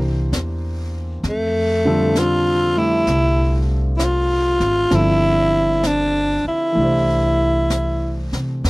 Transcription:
Already playing: upright bass C2, grand piano E3 A#3 D4 G4 C5
0.32 upright bass E2, brush sweep, snare, hi-hat pedal
1.23 upright bass F2, brush sweep, snare
1.29 tenor saxophone A3
1.85 grand piano D3 F3 G3 C4 A4
2.15 tenor saxophone F4, brush sweep, snare, hi-hat pedal
2.76 grand piano G3 A3 G4 E5, tenor saxophone E4
3.07 upright bass C2, brush sweep, snare
3.97 tenor saxophone E4, brush sweep, snare, hi-hat pedal
4.04 tenor saxophone F4
4.60 upright bass G#1, snare
4.91 upright bass G1, grand piano D3 F3 G3 C4 A4, brush sweep, snare
4.95 tenor saxophone E4
5.83 tenor saxophone D4, brush sweep, snare, hi-hat pedal
6.45 tenor saxophone E4, muted upright bass stroke
6.72 grand piano E3 A3, brush sweep
6.76 upright bass C2, grand piano D4
6.81 grand piano G4 C5
7.70 brush sweep, snare, hi-hat pedal
8.33 upright bass C3, snare
8.64 upright bass F2, brush sweep, snare

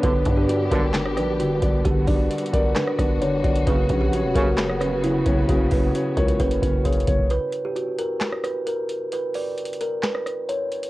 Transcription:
Already playing: string section D3 B3
0.03 808-style bass G1, brass ensemble B1 G2 D3, grand piano D3, string section G3 G4, kalimba B4, kick, closed hi-hat
0.25 808-style bass G2, grand piano D4, kick, closed hi-hat
0.37 kalimba G4
0.49 kalimba F#4, grand piano D5, closed hi-hat
0.71 808-style bass G1, brass ensemble B1 G2 D3, kalimba A#4, grand piano D5, kick, closed hi-hat
0.94 grand piano D3, snare, clap, closed hi-hat
1.06 cross-stick
1.17 808-style bass A#1, grand piano D4, kalimba B4, cross-stick, closed hi-hat
1.39 808-style bass G1, grand piano D3, kalimba F#4, closed hi-hat
1.62 808-style bass G1, grand piano D5, kick, closed hi-hat
1.85 808-style bass G1, grand piano D3, string section F#4, kalimba G4, kick, closed hi-hat
2.07 808-style bass G1, grand piano D4, kalimba D5, kick, open hi-hat
2.30 grand piano D5, closed hi-hat
2.38 closed hi-hat
2.46 closed hi-hat
2.53 808-style bass G1, kalimba A#4, grand piano D5, kick, closed hi-hat
2.76 grand piano D3, kalimba B4, snare, clap, closed hi-hat
2.87 cross-stick
2.99 808-style bass G1, grand piano D4, kick, cross-stick, closed hi-hat
3.21 grand piano D3, kalimba C#5, closed hi-hat
3.44 808-style bass G1, grand piano D5, kick, closed hi-hat
3.56 closed hi-hat
3.67 808-style bass F#1, brass ensemble F#2 C#3, grand piano C#3, string section C#3 F#3 B3, kalimba B4, kick, closed hi-hat
3.89 808-style bass A#1, grand piano C#4, kick, closed hi-hat
4.01 kalimba G4
4.12 kalimba F#4, grand piano C#5, closed hi-hat
4.24 808-style bass E1
4.35 808-style bass F#1, brass ensemble F#2 C#3, kalimba A#4, grand piano C#5, kick, closed hi-hat
4.58 grand piano C#3, snare, clap, closed hi-hat
4.69 cross-stick
4.80 grand piano C#4, kalimba B4, cross-stick, closed hi-hat
5.03 grand piano C#3, kalimba E4, closed hi-hat
5.26 808-style bass F#1, grand piano C#5, kick, closed hi-hat
5.49 808-style bass F#1, grand piano C#3, kalimba F#4, kick, closed hi-hat
5.71 808-style bass F#1, grand piano C#4, kalimba B4, kick, open hi-hat
5.94 grand piano C#5, closed hi-hat
6.17 808-style bass C#2, kalimba A#4, grand piano C#5, kick, closed hi-hat
6.28 closed hi-hat
6.40 808-style bass F#1, grand piano C#3, kalimba B4, kick, closed hi-hat
6.51 closed hi-hat
6.62 808-style bass F#1, grand piano C#4, kick, closed hi-hat
6.74 kick
6.85 grand piano C#3, kalimba C#5, kick, closed hi-hat
6.93 closed hi-hat
7.00 closed hi-hat
7.08 808-style bass F#1, grand piano C#5, kick, closed hi-hat
7.19 kick
7.30 kalimba B4, closed hi-hat
7.53 closed hi-hat
7.65 kalimba G4
7.76 kalimba F#4, closed hi-hat
7.99 kalimba A#4, closed hi-hat
8.21 snare, clap, closed hi-hat
8.33 cross-stick
8.44 kalimba B4, cross-stick, closed hi-hat
8.67 kalimba A#4, closed hi-hat
8.89 closed hi-hat
9.12 kalimba B4, closed hi-hat
9.35 kalimba D5, open hi-hat
9.58 closed hi-hat
9.65 closed hi-hat
9.73 closed hi-hat
9.81 kalimba A#4, closed hi-hat
10.03 kalimba B4, snare, clap, closed hi-hat
10.15 cross-stick
10.26 cross-stick, closed hi-hat
10.49 kalimba C#5, closed hi-hat
10.71 closed hi-hat
10.83 closed hi-hat

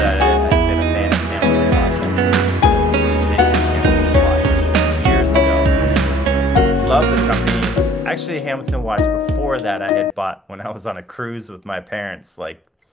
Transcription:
Already playing: analog synth bass C#2, string section C#3 B3 D#4, upright piano D#3 B3 C#4 F#4 G#4 B4 F#5 G#5 B5
0.06 snare
0.20 clean electric guitar F#4, upright piano G#4 G#5, open hi-hat
0.51 analog synth bass E2, string section B2 E3 G#3, clean electric guitar E4, kick, closed hi-hat
0.81 clean electric guitar D#4, closed hi-hat
0.96 analog synth bass E2
1.12 snare, closed hi-hat
1.42 analog synth bass E2, upright piano E3 G#3 B3, clean electric guitar C#4, closed hi-hat
1.72 clean electric guitar B3, kick, closed hi-hat
2.02 analog synth bass F#2, closed hi-hat
2.18 clean electric guitar B3
2.33 snare, closed hi-hat
2.48 snare
2.62 analog synth bass D#2, upright piano D#3 G#3 B3 G#4 G#5, string section D#4, kick, open hi-hat
2.94 clean electric guitar C#4, closed hi-hat
3.23 closed hi-hat
3.38 analog synth bass D#2, clean electric guitar B3, upright piano F#4 F#5
3.54 snare, closed hi-hat
3.84 analog synth bass D#2, upright piano D#3 G#3 B3, clean electric guitar D#4, kick, closed hi-hat
4.14 clean electric guitar C#4, upright piano C#4 C#5, kick, closed hi-hat
4.45 analog synth bass D#2, clean electric guitar C#4, kick, closed hi-hat
4.75 clean electric guitar D#4, snare, closed hi-hat
4.90 snare
5.05 analog synth bass C#2, string section C#3 E3, upright piano E3 G#3 C#4, clean electric guitar F#4, kick, open hi-hat
5.35 upright piano C#4 C#5, clean electric guitar E4, closed hi-hat
5.65 clean electric guitar D#4, kick, closed hi-hat
5.81 analog synth bass C#2
5.96 snare, closed hi-hat
6.26 analog synth bass C#2, clean electric guitar C#4, closed hi-hat
6.55 analog synth bass F#1, upright piano F#3 A#3 C#4 F#4 F#5, clean electric guitar A#3, string section A#3 F#4, kick, closed hi-hat
6.86 analog synth bass A#1, closed hi-hat
7.02 clean electric guitar A#3
7.17 snare, closed hi-hat
7.32 snare
7.47 snare, open hi-hat
7.63 snare
7.76 upright piano D#3 F#3 B3 C#4 C#5, kick, closed hi-hat
8.08 closed hi-hat
8.38 closed hi-hat
8.68 kick, closed hi-hat
8.97 upright piano D#4 D#5, kick, closed hi-hat
9.29 kick, closed hi-hat
9.59 closed hi-hat
9.88 upright piano D#4 D#5, closed hi-hat

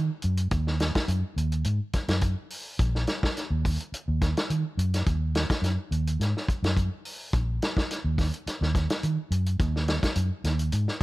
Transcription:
0.22 fingered electric bass F#2, closed hi-hat
0.37 closed hi-hat
0.51 fingered electric bass D#2, kick, closed hi-hat
0.67 snare
0.80 snare, closed hi-hat
0.95 kick, snare, closed hi-hat
1.08 fingered electric bass F#2, closed hi-hat
1.36 fingered electric bass D#2, closed hi-hat
1.52 closed hi-hat
1.64 fingered electric bass G#2, closed hi-hat
1.93 muted fingered electric bass stroke, kick, snare, closed hi-hat
2.08 fingered electric bass F#2, snare, closed hi-hat
2.21 kick, closed hi-hat
2.50 open hi-hat
2.79 fingered electric bass A#1, kick, closed hi-hat
2.95 snare
3.07 snare, closed hi-hat
3.23 kick, snare
3.37 snare, closed hi-hat
3.50 fingered electric bass D#2
3.65 kick, open hi-hat
3.80 closed hi-hat
3.92 muted fingered electric bass stroke, closed hi-hat
4.08 fingered electric bass D#2
4.22 kick, snare, closed hi-hat
4.37 snare, closed hi-hat
4.50 fingered electric bass D#3, closed hi-hat
4.77 fingered electric bass F#2, closed hi-hat
4.94 snare, closed hi-hat
5.06 fingered electric bass D#2, kick, closed hi-hat
5.35 snare, closed hi-hat
5.50 muted fingered electric bass stroke, kick, snare, closed hi-hat
5.62 fingered electric bass F#2, snare, closed hi-hat
5.91 fingered electric bass D#2, closed hi-hat
6.07 closed hi-hat
6.20 fingered electric bass G#2, snare, closed hi-hat
6.37 snare
6.48 muted fingered electric bass stroke, kick, closed hi-hat
6.63 fingered electric bass F#2, snare, closed hi-hat
6.77 kick, closed hi-hat
7.05 open hi-hat
7.33 fingered electric bass A#1, kick, closed hi-hat
7.62 snare, closed hi-hat
7.77 kick, snare
7.91 snare, closed hi-hat
8.04 fingered electric bass D#2
8.18 kick, snare, open hi-hat
8.34 closed hi-hat
8.46 muted fingered electric bass stroke, snare, closed hi-hat
8.61 fingered electric bass D#2, snare
8.75 kick, snare, closed hi-hat
8.90 snare, closed hi-hat
9.03 fingered electric bass D#3, closed hi-hat
9.31 fingered electric bass F#2, closed hi-hat
9.46 closed hi-hat
9.59 fingered electric bass D#2, kick, closed hi-hat
9.76 snare
9.88 snare, closed hi-hat
10.03 kick, snare, closed hi-hat
10.15 fingered electric bass F#2, closed hi-hat
10.44 fingered electric bass D#2, snare, closed hi-hat
10.59 closed hi-hat
10.72 fingered electric bass G#2, closed hi-hat
10.88 snare

